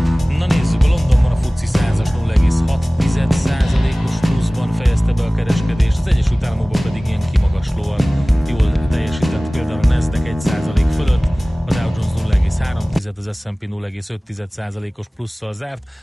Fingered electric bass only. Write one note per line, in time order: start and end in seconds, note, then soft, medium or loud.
0.00 0.14 E2 medium
0.19 0.45 E1 medium
0.49 0.76 A1 medium
0.81 1.07 E1 loud
1.12 1.39 E1 medium
1.42 1.69 E1 medium
1.74 2.01 G#1 medium
2.05 2.32 E1 medium
2.36 2.63 E2 medium
2.68 2.94 E1 medium
2.98 3.25 A1 medium
3.29 3.56 E1 medium
3.61 3.85 A1 medium
3.91 4.16 A1 medium
4.22 4.47 A1 medium
4.53 4.77 A1 medium
4.86 5.10 A1 medium
5.17 5.41 A1 medium
5.47 5.72 A1 medium
5.80 6.04 E1 medium
6.12 6.35 E1 medium
6.41 6.65 E1 medium
6.73 6.96 E1 medium
7.04 7.28 E1 medium
7.36 7.60 E1 medium
7.67 7.91 E1 medium
7.97 8.21 C#2 medium
8.29 8.53 D#2 medium
8.60 8.84 D#2 medium
8.90 9.14 D#2 medium
9.22 9.46 D#2 medium
9.54 9.77 D#2 medium
9.83 10.07 D#2 medium
10.15 10.39 D#2 medium
10.45 10.69 D#2 medium
10.76 11.01 D#2 medium
11.08 11.32 E1 medium
11.38 11.63 E1 medium
11.70 11.94 E1 medium
12.01 12.25 E1 medium
12.33 12.57 E1 medium
12.60 12.86 E1 medium
12.92 12.99 G#1 medium